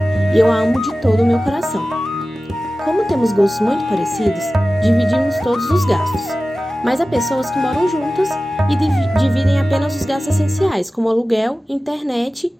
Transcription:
Already playing: D#2 A#2 D#3 D#5
0.14 D#3, tabla ge
0.44 tabla na
0.64 D#2
0.74 D#6, tabla ke
0.89 D#5, tabla te
1.04 E5, tabla tin, tabla ge
1.13 A#2
1.19 F#5
1.33 tabla na
1.47 G#5, tabla ke
1.63 D#3 A#5, tabla na
1.77 B5
1.91 C#6, tabla na
2.06 D#6
2.13 D#3
2.21 tabla te
2.36 tabla te
2.50 A#5, tabla ke
2.62 D#2, tabla te
2.79 G#5, tabla na
3.09 A#2 A#5, tabla ke
3.24 tabla te
3.38 G#5, tabla tin
3.62 D#3
3.67 tabla na
3.97 tabla te
4.11 D#3, tabla te
4.26 E5, tabla ke
4.41 tabla te
4.55 D#5, tabla na, tabla ge
4.60 D#2
4.83 tabla ge
5.10 A#2, tabla na
5.41 A#5, tabla ke
5.54 D#3 D#6, tabla te
5.70 C#6, tabla tin, tabla ge
5.84 B5
6.00 tabla na
6.07 D#3
6.13 G#5, tabla ke
6.27 E5, tabla na
6.41 D#5
6.56 D#2 F#5, tabla na
6.70 G#5
6.87 tabla na
7.05 A#2
7.15 A#5, tabla ke
7.38 A#5
7.44 G#5, tabla na
7.54 D#3
7.73 A#5, tabla ke
7.87 tabla te
8.01 D#3 G#5, tabla tin
8.31 tabla na
8.51 D#2
8.59 tabla na, tabla ge
8.88 E5, tabla ge
9.00 A#2
9.16 D#5, tabla na, tabla ge
9.45 tabla ge
9.49 D#3
9.73 tabla na
9.97 D#3
10.01 tabla ke
10.16 tabla te
10.30 tabla tin, tabla ge
10.45 D#2
10.59 tabla na

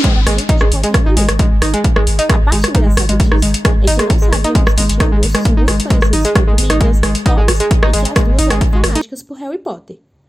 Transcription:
0.04 G#3, kick, closed hi-hat
0.16 G#1
0.27 G#1 G#3, cross-stick, open hi-hat
0.38 closed hi-hat
0.49 D#4, kick, closed hi-hat
0.61 G#1 G#3, cross-stick
0.72 G#1, open hi-hat
0.83 G#3, closed hi-hat
0.94 kick, cross-stick, closed hi-hat
1.06 G#1 D#4
1.17 G#1 G#3, open hi-hat
1.29 G#1, cross-stick, closed hi-hat
1.39 G#3, kick, closed hi-hat
1.51 G#1
1.62 G#1 D#4, cross-stick, open hi-hat
1.74 G#3, closed hi-hat
1.84 kick, closed hi-hat
1.96 G#1 G#3, cross-stick
2.07 G#1, open hi-hat
2.19 D#4, closed hi-hat
2.29 G#3, kick, cross-stick, closed hi-hat
2.41 G#1
2.52 G#1 G#3, open hi-hat
2.64 cross-stick, closed hi-hat
2.75 D#4, kick, closed hi-hat
2.86 G#1 G#3
2.97 G#1, cross-stick, open hi-hat
3.09 G#1 G#3, closed hi-hat
3.20 kick, closed hi-hat
3.32 G#1 D#4, cross-stick
3.42 G#1 G#3, open hi-hat
3.54 closed hi-hat
3.65 G#3, kick, cross-stick, closed hi-hat
3.77 G#1
3.87 G#1 D#4, open hi-hat
3.99 G#3, cross-stick, closed hi-hat
4.10 kick, closed hi-hat
4.22 G#1 G#3
4.33 G#1, cross-stick, open hi-hat
4.44 D#4, closed hi-hat
4.55 G#3, kick, closed hi-hat
4.67 G#1, cross-stick
4.78 G#1 G#3, open hi-hat
4.89 G#1, closed hi-hat
5.00 D#4, kick, cross-stick, closed hi-hat
5.12 G#1 G#3
5.23 G#1, open hi-hat
5.35 G#3, cross-stick, closed hi-hat
5.45 kick, closed hi-hat
5.57 G#1 D#4
5.68 G#1 G#3, cross-stick, open hi-hat
5.80 closed hi-hat
5.90 G#3, kick, closed hi-hat
6.02 G#1, cross-stick
6.13 G#1 D#4, open hi-hat
6.25 G#3, closed hi-hat
6.35 kick, cross-stick, closed hi-hat
6.47 G#1 G#3
6.58 G#1, open hi-hat
6.70 G#1 D#4, cross-stick, closed hi-hat
6.81 G#3, kick, closed hi-hat
6.92 G#1
7.03 G#1 G#3, cross-stick, open hi-hat
7.15 closed hi-hat
7.26 D#4, kick, closed hi-hat
7.38 G#1 G#3
7.48 G#1, cross-stick, open hi-hat
7.60 G#3, closed hi-hat
7.71 kick, closed hi-hat
7.83 G#1 D#4, cross-stick
7.93 G#1 G#3, open hi-hat
8.05 closed hi-hat
8.16 G#3, kick, cross-stick, closed hi-hat
8.28 G#1
8.38 G#1 D#4, open hi-hat
8.50 G#1 G#3, cross-stick, closed hi-hat
8.61 kick, closed hi-hat
8.73 G#1 G#3
8.84 G#1, cross-stick, open hi-hat
8.95 D#4, closed hi-hat

